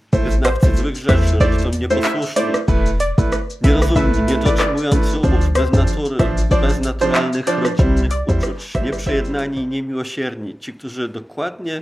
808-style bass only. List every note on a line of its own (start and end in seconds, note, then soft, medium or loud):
0.13 0.58 A1 loud
0.63 0.75 C2 medium
1.09 2.01 E2 medium
2.68 3.13 E1 loud
3.18 3.31 A1 loud
3.64 4.56 B1 loud
5.24 5.68 D2 loud
5.73 5.86 F2 loud
6.20 7.11 A1 loud
7.79 8.23 C2 loud
8.29 8.41 E2 loud
8.75 9.67 G1 medium